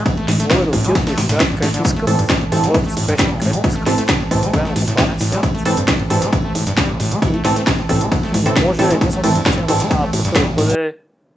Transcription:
<<
  \new Staff \with { instrumentName = "Synth stab" } { \time 4/4 \key a \minor \tempo 4 = 134 r1 | r8 <e c' a'>16 r8. <e c' a'>16 r2 r16 | r8 <e c' a'>16 r8. <e c' a'>16 r2 r16 | r8 <e c' a'>16 r8. <e c' a'>16 r2 r16 |
r8 <e c' a'>16 r8. <e c' a'>16 r4 <e c' a'>16 r8 <e c' a'>16 r16 | r8 <e c' a'>16 r8. <e c' a'>16 r2 r16 | }
  \new Staff \with { instrumentName = "Acid bass" } { \clef bass \time 4/4 \key a \minor b,16 a16 a,,16 a16 c16 a,16 a,16 a16 b,16 a16 a,16 a,16 a,16 g,16 a16 d16 | a,16 a16 a,16 g,16 g16 a,16 g,16 a16 a,16 a16 a,16 g,16 g16 a,16 a,16 a16 | b,16 a16 a,,16 a16 c16 a,16 a,16 a16 b,16 a16 a,,16 a,16 c16 a,16 a,16 a16 | a,16 a16 a,16 g,16 g16 a,16 g,16 a16 a,16 a16 a,16 g,16 g16 a,16 a,16 a16 |
b,16 a16 a,,16 a16 c16 a,16 a,16 a16 b,16 a16 a,,16 a,16 c16 a,16 a,16 a16 | a,16 a16 a,16 g,16 g16 a,16 g,16 a16 a,16 a16 a,16 g,16 g16 a,16 a,16 a16 | }
  \new Staff \with { instrumentName = "Analog synth bass" } { \clef bass \time 4/4 \key a \minor r8 a,,8 r8 a,,8 r8 a,,8 r8 a,,8 | r8 a,,8 r8 a,,8 r8 a,,8 r8 a,,8 | r8 a,,8 r8 a,,8 r8 a,,8 r8 a,,8 | r8 a,,8 r8 a,,8 r8 a,,8 r8 a,,8 |
r8 a,,8 r8 a,,8 r8 a,,8 r8 a,,8 | r8 a,,8 r8 a,,8 r8 a,,8 r8 a,,8 | }
  \new DrumStaff \with { instrumentName = "Drums" } \drummode { \time 4/4 <hh bd cymr>16 cymr16 <hho cymr sn>16 <hh sn>16 <hh bd cymr sn>16 sn16 <hho bd cymr>16 hh16 <hh bd cymr sn>16 <cymr sn>16 <hho cymr sn>16 <hh cymr sn>16 <hh bd cymr sn>16 sn16 <hho cymr sn>16 <hh sn>16 | <hh bd cymr>16 cymr16 <hho cymr>16 hh16 <hh bd cymr sn>16 cymr16 <hho cymr sn>16 <hh sn>16 <hh bd cymr>8 <hho cymr>16 <hh sn>16 <hh bd cymr sn>8 <hho cymr sn>16 hh16 | <hh bd cymr>16 cymr16 <hho cymr sn>16 <hh sn>16 <hh bd cymr sn>16 sn16 <hho bd cymr>16 hh16 <hh bd cymr>16 sn16 <hho cymr sn>16 <hh sn>16 <hh bd cymr sn>16 sn16 <hho cymr sn>16 <hh sn>16 | <hh bd cymr>16 cymr16 <hho cymr>16 hh16 <hh bd cymr sn>16 cymr16 <hho cymr sn>16 <hh sn>16 <hh bd cymr>8 <hho cymr>16 <hh sn>16 <hh bd cymr sn>8 <hho cymr sn>16 hh16 |
<hh bd cymr>16 cymr16 <hho cymr sn>16 <hh sn>16 <hh bd cymr sn>16 sn16 <hho bd cymr>16 hh16 <hh bd cymr>16 sn16 <hho cymr sn>16 <hh sn>16 <hh bd cymr sn>16 sn16 <hho cymr sn>16 <hh sn>16 | <hh bd cymr>16 cymr16 <hho cymr>16 hh16 <hh bd cymr sn>16 cymr16 <hho cymr sn>16 <hh sn>16 <hh bd cymr>8 <hho cymr>16 <hh sn>16 <hh bd cymr sn>8 <hho cymr sn>16 hh16 | }
>>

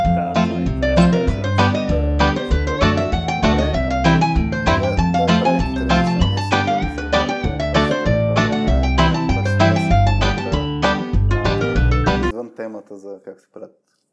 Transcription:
<<
  \new Staff \with { instrumentName = "Resonator guitar played with a steel bar" } { \time 4/4 \key g \mixolydian \tempo 4 = 195 f''2 r8 d''8 c''8 bes'8 | b'8 c''8 d''8 ees''8 d''4. c''8 | b'8 c''8 d''8 e''8 fis''8 g''8 fis''8 ees''8 | e''8 f''8 g''8 aes''8 g''8 c''8 e''8 g''8 |
a''8 f''8 b''8 aes''8 a''8 c''8 f''8 a''8 | b''8 a''8 g''8 f''8 g''8 b'8 d''8 g''8 | fis''8 e''8 d''8 c''8 d''4 r8 fis''8 | e''8 g''8 b''8 a''8 g''8 c''8 e''8 g''8 |
f''8 a''8 g''8 a''8 b''4.~ b''16 r16 | r8 f'8 g'8 bes'8 b'8 a'8 g'8 f'8 | }
  \new Staff \with { instrumentName = "Mandolin" } { \time 4/4 \key g \mixolydian r1 | r4 <b g' d'' g''>8 r4. <b g' d'' g''>8 r8 | r4 <a fis' d'' a''>8 r4. <a fis' d'' a''>8 r8 | r4 <c' e' c'' g''>8 r4. <c' e' c'' g''>8 r8 |
r4 <c' f' c'' a''>8 r4. <c' f' c'' a''>8 r8 | r4 <b g' d'' g''>8 r4. <b g' d'' g''>8 r8 | r4 <a fis' d'' a''>8 r4. <a fis' d'' a''>8 r8 | r4 <c' e' c'' g''>8 r4. <c' e' c'' g''>8 r8 |
r4 <b g' d'' g''>8 r4. <b g' d'' g''>8 r8 | r1 | }
  \new Staff \with { instrumentName = "Five-string banjo" } { \time 4/4 \key g \mixolydian r4 <a c' f'>8 r4. <a c' f'>8 r8 | r4 <g b d'>8 r4. <g b d'>8 r8 | r4 <a d'>8 r4. <a d'>8 r8 | r4 <g c' e'>8 r4. <g c' e'>8 r8 |
r4 <a c' f'>8 r4. <a c' f'>8 r8 | r4 <g b d'>8 r4. <g b d'>8 r8 | r4 <a d'>8 r4. <a d'>8 r8 | r4 <g c' e'>8 r4. <g c' e'>8 r8 |
r4 <g b d'>8 r4. <g b d'>8 r8 | r4 <g b d'>8 r4. <g b d'>8 r8 | }
  \new Staff \with { instrumentName = "Steel-string acoustic guitar" } { \time 4/4 \key g \mixolydian << { r4 <f a c' f'>8 <c' f'>8 r4 <f a c' f'>8 <c' f'>8 | r4 <d g b g'>4 r4 <d g b g'>8 <b g'>8 | r4 <d a d' fis'>8 <d' fis'>8 r4 <d a d' fis'>8 <d' fis'>8 | r4 <e g c' e'>8 <c' e'>8 r2 |
r4 <f a c' f'>8 <c' f'>8 r4 <f a c' f'>4 | r4 <d g b g'>4 r4 <d g b g'>8 <b g'>8 | r4 <d a d' fis'>8 <d' fis'>8 r4 <d a d' fis'>4 | r4 <e g c' e'>8 <c' e'>8 r4 <e g c' e'>4 |
r4 <d g b g'>8 <b g'>8 r4 <d g b g'>8 <b g'>8 | r4 <d g b g'>8 <b g'>8 r4 <d g b g'>8 <b g'>8 | } \\ { f,2 c2 | g,2 d2 | d2 a,2 | c2 a,4 g,4 |
f,2 c2 | g,2 d2 | d2 a,2 | c2 g,2 |
g,2 d2 | g,2 d2 | } >> }
  \new Staff \with { instrumentName = "Upright bass" } { \clef bass \time 4/4 \key g \mixolydian f,2 c,2 | g,2 d,2 | d,4 fis,4 e,4 d,4 | c,2 d,4 e,4 |
f,2 c,2 | g,2 d,2 | d,2 a,,2 | c,2 g,2 |
g,,2 d,2 | g,,4 a,,4 b,,4 c,4 | }
>>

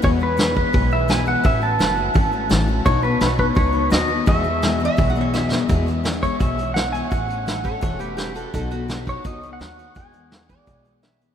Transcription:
<<
  \new Staff \with { instrumentName = "Pedal steel guitar" } { \time 4/4 \key e \major \tempo 4 = 169 cis''8 b'4 b'4 e''8 gis''8 fis''8 | e''8 a''2 r4. | cis''8 b'8 b'8 b'8 cis''4 dis''4 | e''2. r4 |
r4. cis''8 e''4 fis''8 gis''8 | fis''2. r4 | r4. cis''8 dis''8. fis''16 fis''4 | gis''2.~ gis''8 r8 | }
  \new Staff \with { instrumentName = "Resonator guitar played with a steel bar" } { \time 4/4 \key e \major r1 | r1 | r1 | r4 \tuplet 3/2 { r4 e''8~ e''8 fis''8 cis''8 } e''8. r16 |
r1 | r4. <a' cis''>8 <a' cis''>8 <g' b'>8 <g' b'>8 <fis' a'>8 | <fis' a'>8 fis'8. r2 r8. | r4. d''4. e''8. r16 | }
  \new Staff \with { instrumentName = "Steel-string acoustic guitar" } { \time 4/4 \key e \major <e, b, e gis b gis'>8 <e gis b gis'>8 <e, b, e gis b gis'>8 <e gis b gis'>8 <e gis b gis'>8 <e gis b gis'>8 <e, b, e gis b gis'>8 <e gis b gis'>8 | <a, e a cis' fis'>8 <a cis' fis'>8 <a, e a cis' fis'>8 <a cis' fis'>8 <e a cis' fis'>8 <a cis' fis'>8 <a, e a cis' fis'>8 <a cis' fis'>8 | <b, fis b dis' fis'>8 <b dis' fis'>8 <b, fis b dis' fis'>8 <b dis' fis'>8 <fis b dis' fis'>8 <b dis' fis'>8 <b, fis b dis' fis'>8 <b dis' fis'>8 | <e, b, e gis b gis'>8 <e gis b gis'>8 <e, b, e gis b gis'>8 <e gis b gis'>8 <e gis b gis'>8 <e gis b gis'>8 <e, b, e gis b gis'>8 <e gis b gis'>8 |
<e, b, e gis b gis'>8 <e gis b gis'>8 <e gis b gis'>8 <e gis b gis'>8 <e, b, e gis b gis'>8 <e gis b gis'>8 <gis b gis'>8 <e gis b gis'>8 | <a, e a cis' fis'>8 <a cis' fis'>8 <e a cis' fis'>8 <cis' fis'>8 <a, e a cis' fis'>8 <a cis' fis'>8 <e a cis' fis'>8 <a cis' fis'>8 | <b, fis b dis' fis'>8 <b dis' fis'>8 <fis b dis' fis'>8 <b dis' fis'>8 <b, fis b dis' fis'>8 <dis' fis'>8 <fis b dis' fis'>8 <b dis' fis'>8 | <e, b, e gis b gis'>8 <e gis b>8 <e gis b gis'>8 <e gis b gis'>8 <e, b, e gis b gis'>8 <e gis b gis'>8 <e gis b gis'>8 <e gis b gis'>8 | }
  \new Staff \with { instrumentName = "Upright bass" } { \clef bass \time 4/4 \key e \major e,2 b,,2 | a,,4 fis,,4 gis,,4 a,,4 | b,,4 b,,4 cis,4 dis,4 | e,2 b,,2 |
e,2 b,,2 | a,,2 e,,2 | b,,2 cis,4 dis,4 | e,2 b,,2 | }
  \new DrumStaff \with { instrumentName = "Drums" } \drummode { \time 4/4 <hho bd>4 <hho sn>8 bd8 <hho bd>4 sn4 | <hho bd>4 <hho sn>4 <hho bd>4 <hho sn>4 | <hho bd>4 <hho sn>8 bd8 <hho bd>4 <hho sn>4 | <hho bd>4 <hho sn>4 <hho bd>4 sn8 sn8 |
<hh bd>8 hh8 <hh sn>8 <hh bd>8 <hh bd>8 hh8 <hh sn>8 hh8 | <hh bd>8 hh8 <hh sn>8 <hh bd>8 <hh bd>8 hh8 <hh sn>8 hh8 | <hh bd>8 hh8 <hh sn>8 <hh bd>8 <hh bd>8 hh8 <hh sn>8 hh8 | <hh bd>8 hh8 <hh sn>8 <hh bd>8 <hh bd>8 hh8 <hh sn>8 hh8 | }
>>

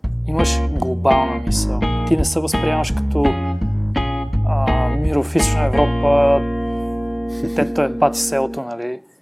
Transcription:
<<
  \new Staff \with { instrumentName = "Clean electric guitar" } { \time 4/4 \key bes \minor \tempo 4 = 168 r4 <bes des' f'>8 r4. <bes des' f'>8 r8 | r4 <bes ees' aes'>8 r4. <bes ees' aes'>8 r8 | r4 <des' f' aes'>8 r4. <des' f' aes'>8 r8 | r4 <bes ees' aes'>8 r4. <bes ees' aes'>8 r8 |
<bes des' f'>1~ | <bes des' f'>1 | }
  \new Staff \with { instrumentName = "Upright bass" } { \clef bass \time 4/4 \key bes \minor bes,,4 des,4 f,4 des,4 | aes,,4 bes,,4 ees,4 bes,,4 | des,4 f,4 aes,,4 bes,,4 | aes,,4 bes,,4 ees,4 aes,,4 |
bes,,1~ | bes,,1 | }
>>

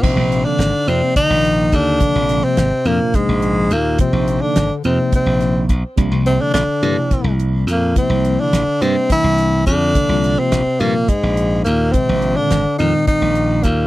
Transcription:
<<
  \new Staff \with { instrumentName = "Tenor saxophone" } { \time 7/8 \key bes \mixolydian \tempo 4 = 106 c'8. d'8. c'8 ees'4 d'8~ | d'8. c'8. bes8 aes4 bes8 | c'8. d'8. c'8 c'4 r8 | r8 c'16 d'16 d'4. r8 bes8 |
c'8. d'8. c'8 e'4 d'8~ | d'8. c'8. bes8 aes4 bes8 | c'8. d'8. ees'8 ees'4 bes8 | }
  \new Staff \with { instrumentName = "Tine electric piano" } { \clef bass \time 7/8 \key bes \mixolydian <c f bes ees'>16 <c f bes c'>4 r16 <c f bes d''>4. r8 | <c f bes d'>16 <c f bes c'>4 r16 <c f bes d'>4. r8 | <c f bes f'>16 <c bes ees'>4 r16 <c f bes ees'>4. r8 | <c f bes d'>16 <c f bes c'>4 r16 <c f bes e'>4. r8 |
<c f bes e'>16 <c f bes e'>4 r16 <c g bes d'>4. r8 | <c f bes d'>16 <c f bes f'>4 r16 <c f bes c'>8 r4. | <bes, ees aes c'>16 <bes, ees aes c'>4 r16 <bes, ees aes c'>4. r8 | }
  \new Staff \with { instrumentName = "Bass clarinet" } { \clef bass \time 7/8 \key bes \mixolydian c8. d8. c8 ees4 d8~ | d8. c8. bes,8 aes,4 bes,8 | c8. d8. c8 c4 r8 | r8 c16 d16 d4. r8 bes,8 |
c8. d8. c8 e4 d8~ | d8. c8. bes,8 aes,4 bes,8 | c8. d8. ees8 ees4 bes,8 | }
  \new Staff \with { instrumentName = "Slap bass" } { \clef bass \time 7/8 \key bes \mixolydian bes,,16 bes,,8 r16 aes,,16 r16 f,16 r8 bes,,8. ees,8 | r16 bes,,8 r16 aes,,16 r16 f,16 r8 bes,,8. ees,8 | r16 bes,,8 r16 aes,,16 r16 f,16 r8 bes,,8. ces,16 r16 | c,16 c,8 r16 bes,,16 r16 g,16 r8 c,8. f,8 |
r16 c,8 r16 bes,,16 r16 g,16 r8 c,8. f,8 | r16 c,8 r16 bes,,16 r16 g,16 r8 bes,,8. ees,8 | r16 bes,,8 r16 aes,,16 r16 f,16 r8 bes,,8. ees,8 | }
  \new DrumStaff \with { instrumentName = "Drums" } \drummode { \time 7/8 <cymc bd>8 hh8 <hh sn>8 hh8 <hh bd sn>8 hh8 <hh bd>8 | <hh bd>8 <hh sn>8 <hh sn>8 hh8 <hh bd sn>8 hh8 hh8 | <hh bd>8 hh8 <hh sn>8 hh8 <hh bd>8 <hh sn>8 <hh bd>8 | <hh bd>8 hh8 <hh sn>8 hh8 <hh bd sn>8 hh8 <hh sn>8 |
<hh bd>8 hh8 <hh sn>8 hh8 <hh bd>8 hh8 <hh bd>8 | <hh bd>8 <hh sn>8 <hh sn>8 hh8 <hh bd>8 hh8 hh8 | <hh bd>8 hh8 <hh sn>8 <hh sn>8 <hh bd>8 hh8 <hh bd sn>8 | }
>>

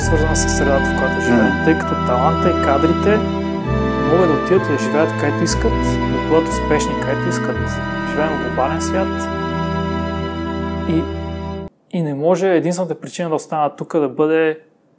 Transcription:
<<
  \new Staff \with { instrumentName = "Violin section" } { \time 4/4 \key e \minor \tempo 4 = 62 b''2 b''2 | a''4 a''4 b''4 b''4 | b''4 b''2. | }
  \new Staff \with { instrumentName = "Oboe" } { \time 4/4 \key e \minor g''2 e''4. r8 | d''4 c''4 b'4. dis'8 | dis'4 e'2~ e'8 r8 | }
  \new Staff \with { instrumentName = "Violin section" } { \time 4/4 \key e \minor e'2 e'2 | e'4 e'4 e'4 dis'4 | e'4 e'2. | }
  \new Staff \with { instrumentName = "Viola section" } { \clef bass \time 4/4 \key e \minor g2 g2 | a4 a4 g4 a4 | g4 g2. | }
  \new Staff \with { instrumentName = "Cello section" } { \clef bass \time 4/4 \key e \minor e,1 | c4 a,4 b,4 b,4 | e,1 | }
  \new Staff \with { instrumentName = "Double bass section" } { \clef bass \time 4/4 \key e \minor e,,4 r2. | c,4 r4 b,,4 b,,4 | e,,4 r2. | }
>>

